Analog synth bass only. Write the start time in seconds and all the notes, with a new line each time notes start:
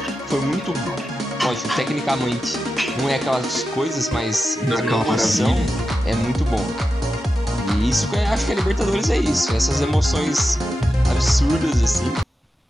5.68 A#1
6.12 G#1
6.57 A#1
7.02 A#1
7.47 A#1
7.91 G#1
8.36 A#1
8.81 A#1
9.26 F2
9.71 D#2
10.15 F2
10.60 F2
11.05 F2
11.50 D#2
11.95 F2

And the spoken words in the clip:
Foi muito. Lógico, tecnicamente não é aquelas coisas, mas em emoção é muito bom. E isso que acho que a Libertadores é isso. Essas emoções absurdas assim.